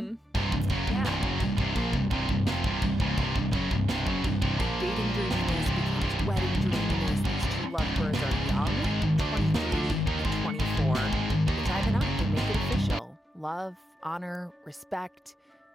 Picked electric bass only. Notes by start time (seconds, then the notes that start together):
0.35 C1
0.52 C1
0.69 F#1
0.87 C1
1.06 C1
1.23 F#1
1.40 C1
1.58 C1
1.75 A#1
1.93 C1
2.11 C1
2.28 C1
2.46 F1
2.64 C1
2.82 C1
3.00 C#1
3.17 C1
3.35 C1
3.53 F#1
3.71 C1
3.89 C1
4.07 F#1
4.24 C1
4.42 C1
4.60 A#1
5.31 C1
5.48 D#1
5.66 C1
6.02 C1
6.19 C1
6.36 F#1
6.55 C1
6.73 G#1
6.89 F#1
7.07 C1
7.26 G1
7.42 C1
7.61 muted picked electric bass stroke
7.78 C#1
7.96 C1
8.13 C1
8.31 C#1
8.49 C1
8.67 G1
8.84 G#1
9.02 G#1
9.19 D2
9.37 G#1
9.54 D#2
9.72 D2
9.90 G#1
10.07 D#2
10.24 G#1
10.59 G#1
10.77 G#1
10.96 G#1
11.12 G#1
11.30 G#1
11.48 D#2
11.66 C1
11.83 C1
12.00 F#1
12.19 C1
12.37 G#1
12.54 F#1
12.72 C1
12.89 G1